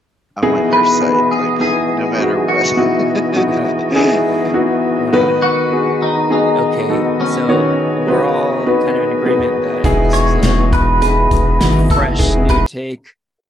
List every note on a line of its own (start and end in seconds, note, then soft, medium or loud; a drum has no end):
0.42 1.27 B2 medium
0.42 5.10 E3 medium
0.42 0.90 B3 medium
0.42 12.66 B3 soft
0.42 0.90 D#4 medium
0.42 0.90 E4 medium
0.42 7.45 F#4 soft
0.42 0.90 G#4 loud
0.42 5.09 G#4 medium
0.42 12.66 D#5 soft
0.73 1.27 B4 medium
1.01 1.49 B3 medium
1.01 1.49 D#4 medium
1.01 1.49 E4 medium
1.01 1.49 G#4 medium
1.31 1.58 G#4 medium
1.60 2.08 B3 medium
1.60 2.08 D#4 medium
1.60 2.08 E4 medium
1.60 2.08 G#4 medium
1.60 2.45 G#4 medium
2.18 2.67 B3 medium
2.18 2.67 D#4 medium
2.18 2.67 E4 soft
2.18 2.67 F#4 medium
2.48 3.03 F#4 medium
2.77 3.62 B2 soft
2.77 3.25 B3 medium
2.77 3.25 D#4 medium
2.77 3.25 E4 medium
2.77 3.26 F#4 medium
3.36 3.84 B3 medium
3.36 3.84 D#4 medium
3.36 3.84 E4 medium
3.36 3.84 F#4 medium
3.95 4.43 B3 medium
3.95 4.43 D#4 medium
3.95 4.43 E4 medium
3.95 4.43 G#4 medium
4.53 5.02 B3 medium
4.53 5.02 D#4 medium
4.53 5.02 E4 medium
4.53 5.02 F#4 medium
5.13 5.97 D#3 medium
5.13 9.80 D#3 medium
5.13 5.61 B3 loud
5.13 5.61 D#4 medium
5.13 5.61 F#4 medium
5.13 5.61 B4 loud
5.42 6.03 F#4 medium
5.72 6.20 B3 medium
5.72 6.20 D#4 medium
5.72 6.20 F#4 medium
5.72 6.20 G#4 medium
6.02 6.31 D#4 medium
6.30 6.78 B3 medium
6.30 6.78 D#4 medium
6.30 7.20 D#4 medium
6.30 6.78 F#4 medium
6.30 6.79 G#4 medium
6.89 7.38 B3 medium
6.89 7.38 D#4 medium
6.89 7.38 F#4 medium
6.89 7.38 A4 medium
7.21 7.75 C#4 medium
7.49 8.33 D#3 medium
7.49 7.96 B3 medium
7.49 7.97 D#4 medium
7.49 7.97 F#4 medium
7.49 12.66 G#4 medium
7.49 7.97 C#5 medium
8.08 8.55 B3 medium
8.08 8.55 D#4 medium
8.08 8.56 F#4 medium
8.08 8.56 B4 medium
8.66 9.14 B3 medium
8.66 9.14 D#4 medium
8.66 9.14 F#4 medium
8.66 9.14 B4 medium
9.26 9.73 B3 medium
9.26 9.74 D#4 medium
9.26 9.74 F#4 medium
9.26 9.74 B4 medium
9.84 10.39 E1 medium
9.84 10.69 B2 medium
9.84 12.66 E3 medium
9.84 10.32 B3 medium
9.84 10.32 D#4 medium
9.84 10.32 E4 medium
9.84 12.66 F#4 soft
9.84 10.32 G#4 loud
9.84 kick medium
9.84 closed hi-hat medium
10.13 10.72 C#5 medium
10.13 closed hi-hat medium
10.43 11.27 E1 medium
10.43 10.91 B3 medium
10.43 10.91 D#4 medium
10.43 10.91 E4 medium
10.43 10.91 F#4 medium
10.43 snare medium
10.43 closed hi-hat medium
10.73 11.00 B4 medium
10.73 kick medium
10.73 closed hi-hat medium
11.01 11.50 B3 medium
11.01 11.50 D#4 medium
11.01 11.50 E4 soft
11.01 11.50 G#4 medium
11.01 11.91 B4 medium
11.01 closed hi-hat medium
11.31 11.59 E1 medium
11.31 kick medium
11.31 closed hi-hat medium
11.60 11.88 G#1 medium
11.60 12.09 B3 medium
11.60 12.09 D#4 soft
11.60 12.09 E4 medium
11.60 12.09 F#4 medium
11.60 snare medium
11.60 closed hi-hat medium
11.90 12.17 F#1 medium
11.90 11.99 A4 medium
11.90 kick medium
11.90 snare soft
11.90 closed hi-hat medium
12.19 12.66 E1 medium
12.19 12.66 B2 medium
12.19 12.66 B3 medium
12.19 12.66 D#4 medium
12.19 12.66 E4 medium
12.19 12.66 G#4 medium
12.19 kick medium
12.19 closed hi-hat medium
12.49 12.66 B4 medium
12.49 kick medium
12.49 closed hi-hat medium